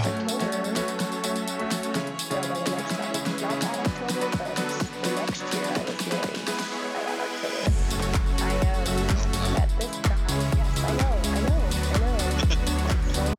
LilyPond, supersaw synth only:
\new Staff \with { instrumentName = "Supersaw synth" } { \time 4/4 \key fis \minor \tempo 4 = 126 <a cis' fis' a' cis''>4. <a cis' fis' a' b'>8 <a cis' fis' a' cis''>8 <a cis' fis' a' e''>4 <a cis' fis' a' cis''>8 | r4. <gis cis' e' gis' cis''>8 <gis cis' e' gis' e''>8 <gis cis' e' gis' e''>16 <gis cis' e' gis' b'>16 <gis cis' e' gis' cis''>8 <gis cis' e' gis' cis''>8 | r4. <fis b d' fis' a'>8 <fis b d' fis' b'>8 <fis b d' fis' cis''>4 <fis b d' fis' b'>8 | r4. <gis b e' gis' b'>8 <gis b e' gis' cis''>8 <gis b e' gis' cis''>16 <gis b e' gis' b'>16 <gis b e' gis' b'>8 <gis b e' gis' b'>8 |
a4. <a cis' fis' a' b'>8 fis'8 <a cis' fis' a' e''>4 <a cis' fis' a' cis''>8 | r4. <gis cis' e' gis' cis''>8 <gis cis' e' gis'>8 <gis cis' e' gis' e''>16 <gis cis' e' gis' b'>16 <gis cis' e' gis' cis''>8 <gis cis' e' gis' cis''>8 | <b d' b'>4. <fis b d' fis' a'>8 r8 <fis b d' fis' cis''>4 <fis b d' fis' b'>8 | }